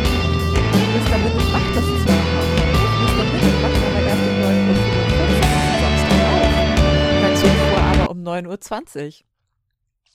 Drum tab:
CC |----------------|----------------|x---x---x---x---|
HH |x-x-x-x-x-x-x-x-|x-x-x-x-x-x-----|----------------|
SD |----o-------o---|----o----------o|----o-------o---|
BD |o--o--o-o------o|o-o---o-----ooo-|o-----o-o-----oo|